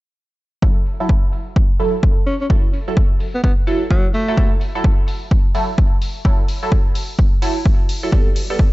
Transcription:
0.62 0.78 F#3 medium
0.62 0.78 E4 medium
0.62 0.78 A4 medium
0.62 kick loud
0.86 open hi-hat loud
1.00 1.11 F#3 medium
1.00 1.11 E4 medium
1.00 1.11 A4 loud
1.09 kick loud
1.33 open hi-hat loud
1.56 kick loud
1.80 1.95 F#3 medium
1.80 1.95 E4 medium
1.80 1.95 A4 loud
1.80 open hi-hat loud
2.03 kick loud
2.26 2.36 C#4 medium
2.26 open hi-hat loud
2.41 2.47 C#4 medium
2.50 2.65 F#3 medium
2.50 2.65 E4 medium
2.50 2.65 A4 loud
2.50 kick loud
2.73 open hi-hat loud
2.88 2.99 F#3 medium
2.88 2.99 E4 medium
2.88 2.99 A4 loud
2.97 kick loud
3.20 open hi-hat loud
3.35 3.40 B3 medium
3.44 3.53 B3 medium
3.44 kick loud
3.67 3.83 F#3 loud
3.67 3.83 E4 medium
3.67 3.83 A4 loud
3.67 open hi-hat loud
3.91 4.07 F#3 medium
3.91 kick loud
4.14 4.52 A3 medium
4.14 open hi-hat loud
4.28 4.36 F#3 medium
4.28 4.36 E4 medium
4.28 4.36 A4 loud
4.37 4.53 F#3 medium
4.37 4.53 E4 medium
4.37 4.53 A4 medium
4.37 kick loud
4.61 open hi-hat loud
4.75 4.86 F#3 loud
4.75 4.86 E4 medium
4.75 4.86 A4 loud
4.84 kick loud
5.08 open hi-hat loud
5.31 kick loud
5.55 5.70 F#3 medium
5.55 5.70 E4 medium
5.55 5.70 A4 loud
5.55 open hi-hat loud
5.78 kick loud
6.02 open hi-hat loud
6.25 6.40 F#3 medium
6.25 6.40 E4 medium
6.25 6.40 A4 loud
6.25 kick loud
6.48 open hi-hat loud
6.63 6.74 F#3 medium
6.63 6.74 E4 medium
6.63 6.74 A4 loud
6.72 kick loud
6.95 open hi-hat loud
7.19 kick loud
7.42 7.58 F#3 loud
7.42 7.58 E4 medium
7.42 7.58 A4 loud
7.42 open hi-hat loud
7.66 kick loud
7.89 open hi-hat loud
8.03 8.11 F#3 medium
8.03 8.11 E4 medium
8.03 8.11 A4 loud
8.12 8.28 B3 medium
8.12 8.28 A4 medium
8.12 kick loud
8.36 open hi-hat loud
8.50 8.61 G3 loud
8.50 8.61 B3 medium
8.50 8.61 A4 loud
8.59 kick loud

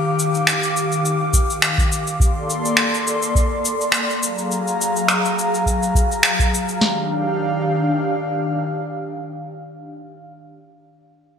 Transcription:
0.00 2.16 D#3 medium
0.00 2.16 G4 medium
0.00 2.16 F5 medium
0.00 2.16 D6 medium
0.19 cabasa medium
0.35 cabasa soft
0.47 finger snap medium
0.47 cabasa medium
0.63 cabasa soft
0.77 cabasa medium
0.92 cabasa soft
1.05 cabasa medium
1.33 kick medium
1.33 cabasa medium
1.50 cabasa soft
1.62 finger snap medium
1.62 cabasa medium
1.78 kick loud
1.78 cabasa soft
1.92 cabasa medium
2.07 cabasa soft
2.20 4.20 A#3 medium
2.20 4.20 A4 medium
2.20 4.20 D5 medium
2.20 4.20 C6 medium
2.20 kick loud
2.20 cabasa medium
2.50 cabasa medium
2.65 cabasa soft
2.77 finger snap medium
2.77 cabasa soft
2.94 cabasa soft
3.07 cabasa medium
3.22 cabasa soft
3.35 kick medium
3.35 cabasa medium
3.65 cabasa medium
3.81 cabasa soft
3.92 finger snap medium
3.92 cabasa medium
4.10 cabasa soft
4.23 6.79 F#3 medium
4.23 6.79 G#4 medium
4.23 6.79 F5 medium
4.23 6.79 A#5 medium
4.23 cabasa medium
4.38 cabasa soft
4.51 cabasa medium
4.67 cabasa soft
4.81 cabasa medium
4.96 cabasa soft
5.08 finger snap medium
5.08 cabasa soft
5.25 cabasa soft
5.39 cabasa medium
5.54 cabasa soft
5.66 kick medium
5.66 cabasa medium
5.83 cabasa soft
5.95 kick medium
5.95 cabasa medium
6.12 cabasa soft
6.23 finger snap loud
6.23 cabasa medium
6.39 kick medium
6.39 cabasa soft
6.54 cabasa medium
6.69 cabasa soft
6.81 9.88 D#3 medium
6.81 9.89 D4 medium
6.81 9.88 G4 medium
6.81 9.88 F5 medium
6.81 snare medium

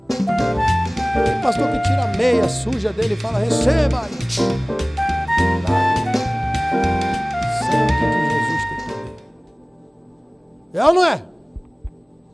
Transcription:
0.09 snare medium
0.19 high tom medium
0.27 0.54 F5 medium
0.27 mid tom medium
0.38 0.67 A#1 medium
0.38 0.55 A3 medium
0.38 0.55 D4 medium
0.38 0.55 G4 medium
0.38 0.55 C5 medium
0.38 snare soft
0.38 ride soft
0.56 0.83 A5 loud
0.56 kick soft
0.67 0.96 F2 medium
0.67 hi-hat pedal medium
0.67 ride medium
0.85 snare soft
0.85 ride soft
0.96 1.25 D2 medium
0.96 1.44 G5 medium
0.96 snare soft
0.96 ride medium
1.15 1.26 A3 medium
1.15 1.26 D4 medium
1.15 1.26 G4 medium
1.15 1.26 A#4 medium
1.15 kick soft
1.26 1.43 A2 medium
1.26 hi-hat pedal soft
1.26 ride soft
1.42 2.61 F5 medium
1.42 muted upright bass stroke soft
1.42 ride soft
1.55 1.84 A#2 medium
1.55 1.72 A#3 medium
1.55 1.73 D#4 soft
1.55 1.73 A4 soft
1.55 1.73 D5 medium
1.55 ride soft
1.84 2.12 G2 medium
1.84 hi-hat pedal medium
1.84 ride medium
2.02 ride soft
2.13 2.42 F2 medium
2.13 ride soft
2.32 2.43 C4 medium
2.32 2.43 F4 medium
2.32 2.43 A#4 medium
2.32 2.44 D#5 medium
2.42 2.71 C2 medium
2.42 hi-hat pedal soft
2.42 ride medium
2.72 3.01 D2 medium
2.72 ride medium
3.01 3.30 A1 medium
3.01 hi-hat pedal medium
3.01 ride medium
3.20 ride medium
3.31 3.60 A#1 medium
3.49 3.88 A#3 medium
3.49 3.89 D#4 medium
3.49 3.89 A4 medium
3.49 3.89 D5 medium
3.61 3.89 C2 medium
3.61 hi-hat pedal soft
3.61 ride medium
3.78 ride soft
3.90 4.19 D2 medium
3.90 ride medium
4.01 snare soft
4.11 snare soft
4.19 4.48 A#1 medium
4.19 hi-hat pedal medium
4.19 ride medium
4.37 4.48 G3 medium
4.37 4.49 C4 medium
4.37 4.49 F4 medium
4.37 4.49 A#4 medium
4.50 4.66 C2 medium
4.50 ride medium
4.68 4.78 A3 medium
4.68 4.78 D4 soft
4.68 4.79 G4 soft
4.68 4.79 C5 medium
4.68 muted upright bass stroke soft
4.79 5.08 D2 medium
4.79 hi-hat pedal soft
4.79 ride medium
4.97 5.24 G5 medium
4.97 ride soft
5.09 5.37 D#2 medium
5.09 ride medium
5.28 5.54 A#5 medium
5.37 5.66 F2 medium
5.37 5.54 G3 medium
5.37 5.54 C4 soft
5.37 5.54 F4 soft
5.37 5.55 A#4 medium
5.37 hi-hat pedal medium
5.37 ride medium
5.67 5.95 G2 medium
5.67 6.11 C4 soft
5.67 6.11 F4 soft
5.67 6.11 A#4 soft
5.67 6.11 D#5 medium
5.67 6.03 A5 loud
5.67 ride medium
5.96 6.24 A2 medium
5.96 hi-hat pedal soft
5.96 ride medium
6.06 6.18 F#5 medium
6.14 7.35 G5 medium
6.14 snare medium
6.14 ride medium
6.25 6.53 A#2 medium
6.43 kick soft
6.54 6.82 D#2 medium
6.54 hi-hat pedal medium
6.54 ride medium
6.72 7.10 G3 medium
6.72 7.11 C4 medium
6.72 7.11 F4 medium
6.72 7.11 A#4 medium
6.83 7.12 F2 medium
6.83 ride medium
7.01 ride medium
7.13 7.41 D2 medium
7.13 hi-hat pedal soft
7.30 7.63 F5 medium
7.30 ride soft
7.41 7.70 A#1 medium
7.41 ride medium
7.61 7.92 A5 medium
7.61 snare soft
7.71 7.99 C2 medium
7.71 7.87 A#3 medium
7.71 7.88 D#4 medium
7.71 7.88 A4 medium
7.71 7.88 D5 medium
7.71 hi-hat pedal medium
7.71 ride medium
7.88 9.47 A#5 loud
7.88 kick medium
7.88 ride medium
8.00 8.17 A#1 medium
8.00 8.44 A3 medium
8.00 8.44 A#3 medium
8.00 8.44 D#4 medium
8.00 8.45 D5 medium
8.17 muted upright bass stroke soft
8.28 8.57 A1 medium
8.28 hi-hat pedal medium
8.28 ride medium
8.48 snare soft
8.48 ride soft
8.58 8.86 G1 medium
8.58 ride medium
8.78 snare soft
8.87 9.16 A1 medium
8.87 9.31 A3 medium
8.87 9.31 D4 medium
8.87 9.31 G4 medium
8.87 9.32 C5 medium
8.87 snare soft
8.87 hi-hat pedal soft
8.87 ride medium
9.06 kick soft
9.06 ride soft
9.17 9.45 G1 medium
9.17 ride medium
9.35 9.46 G3 soft
9.35 9.46 C4 soft
9.35 9.46 F4 soft
9.35 9.46 A#4 medium
9.35 kick soft
9.46 9.74 A#1 medium
9.46 hi-hat pedal medium
9.46 ride medium
9.63 9.74 A3 medium
9.63 9.75 D4 medium
9.63 9.75 G4 medium
9.63 9.75 C5 medium
9.63 ride soft

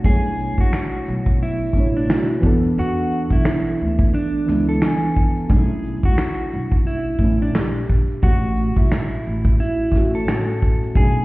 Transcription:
0.03 0.50 B1 loud
0.03 1.24 B2 medium
0.03 1.24 A3 medium
0.03 1.25 D4 medium
0.03 0.56 G#4 medium
0.03 kick loud
0.03 closed hi-hat loud
0.08 1.26 E4 medium
0.08 1.27 C#5 medium
0.39 closed hi-hat medium
0.58 0.70 C#2 medium
0.58 1.38 F#4 medium
0.58 kick medium
0.58 closed hi-hat soft
0.73 finger snap loud
0.73 snare loud
0.73 closed hi-hat medium
1.06 1.65 B1 loud
1.06 closed hi-hat medium
1.26 kick medium
1.26 closed hi-hat soft
1.43 1.93 E4 medium
1.43 closed hi-hat medium
1.73 2.03 A1 medium
1.73 2.04 B2 medium
1.73 2.05 A3 medium
1.73 2.06 D4 medium
1.73 kick medium
1.73 closed hi-hat medium
1.78 2.07 E4 medium
1.78 2.08 C#5 medium
1.97 2.27 D4 medium
1.97 closed hi-hat soft
2.05 2.41 B2 medium
2.05 2.42 A3 medium
2.05 2.43 D4 medium
2.10 2.44 E4 medium
2.10 2.44 F#4 medium
2.10 finger snap medium
2.10 snare loud
2.10 closed hi-hat medium
2.32 closed hi-hat soft
2.40 2.60 E2 medium
2.40 3.61 E3 medium
2.40 3.62 B3 medium
2.40 kick loud
2.44 3.63 D4 medium
2.44 3.64 A4 loud
2.44 closed hi-hat medium
2.65 closed hi-hat soft
2.78 3.23 E2 loud
2.78 3.29 F#4 medium
2.78 closed hi-hat medium
2.98 closed hi-hat soft
3.11 closed hi-hat medium
3.30 3.43 B1 medium
3.30 4.10 E4 medium
3.30 kick medium
3.30 closed hi-hat soft
3.45 finger snap loud
3.45 snare loud
3.45 closed hi-hat medium
3.65 closed hi-hat soft
3.78 4.09 D2 medium
3.78 closed hi-hat soft
3.99 kick medium
3.99 closed hi-hat soft
4.14 4.65 D4 medium
4.14 closed hi-hat medium
4.46 4.77 C#2 medium
4.46 4.77 E3 medium
4.46 4.78 B3 medium
4.46 snare soft
4.46 closed hi-hat medium
4.50 4.79 D4 medium
4.50 4.80 E4 medium
4.69 5.51 A4 medium
4.69 closed hi-hat soft
4.80 5.41 E3 medium
4.80 5.42 B3 medium
4.80 finger snap medium
4.80 snare loud
4.80 closed hi-hat medium
4.84 5.43 D4 medium
4.84 5.44 G#5 medium
5.16 kick medium
5.16 closed hi-hat medium
5.37 closed hi-hat soft
5.47 5.96 B1 loud
5.47 6.68 B2 medium
5.47 6.69 A3 medium
5.47 6.70 C#4 medium
5.47 6.01 G#4 medium
5.47 kick loud
5.47 closed hi-hat loud
5.52 6.71 D4 medium
5.52 5.59 D#4 medium
5.60 6.75 E4 medium
5.83 closed hi-hat medium
6.03 6.16 C#2 medium
6.03 6.83 F#4 medium
6.03 kick medium
6.03 closed hi-hat soft
6.18 finger snap loud
6.18 snare loud
6.18 closed hi-hat medium
6.51 7.10 B1 loud
6.51 closed hi-hat soft
6.72 kick loud
6.72 closed hi-hat soft
6.87 7.38 E4 medium
6.87 closed hi-hat medium
7.19 7.48 A1 medium
7.19 7.50 B2 medium
7.19 7.50 A3 medium
7.19 7.51 C#4 medium
7.19 kick medium
7.19 closed hi-hat medium
7.23 7.52 D4 medium
7.23 7.53 E4 medium
7.42 7.72 D4 medium
7.42 closed hi-hat soft
7.53 7.84 A#1 medium
7.53 8.14 A#2 medium
7.53 8.15 A#3 medium
7.53 finger snap medium
7.53 snare medium
7.53 closed hi-hat medium
7.57 8.16 D4 medium
7.57 8.17 G4 medium
7.76 closed hi-hat soft
7.89 8.06 A#1 medium
7.89 kick medium
7.89 closed hi-hat medium
8.10 closed hi-hat soft
8.22 8.69 A1 loud
8.22 9.42 A2 medium
8.22 9.43 A3 medium
8.22 8.78 F#4 loud
8.22 kick loud
8.22 closed hi-hat loud
8.26 9.44 C#4 medium
8.26 9.45 F#4 medium
8.57 closed hi-hat medium
8.76 8.89 B1 medium
8.76 9.56 E4 medium
8.76 kick loud
8.76 closed hi-hat soft
8.92 finger snap medium
8.92 snare loud
8.92 closed hi-hat medium
9.12 closed hi-hat soft
9.25 9.55 A1 medium
9.25 closed hi-hat soft
9.45 kick loud
9.45 closed hi-hat soft
9.60 10.11 E4 medium
9.60 closed hi-hat medium
9.82 closed hi-hat soft
9.92 10.21 A1 medium
9.92 10.22 A2 medium
9.92 10.23 A3 medium
9.92 10.24 C#4 medium
9.92 kick medium
9.92 snare soft
9.92 closed hi-hat medium
9.97 10.25 F#4 medium
10.15 10.92 A4 medium
10.15 closed hi-hat soft
10.25 10.86 A2 medium
10.25 10.87 A3 medium
10.25 10.88 C#4 medium
10.25 finger snap medium
10.25 snare loud
10.29 10.90 F#4 medium
10.29 closed hi-hat medium
10.50 closed hi-hat soft
10.62 kick loud
10.62 closed hi-hat medium
10.84 closed hi-hat soft
10.94 11.25 B1 loud
10.94 11.25 B2 medium
10.94 11.25 A3 medium
10.94 11.25 C#4 medium
10.94 11.25 G#4 loud
10.94 kick loud
10.94 closed hi-hat loud
10.99 11.25 D4 medium
10.99 11.25 E4 medium

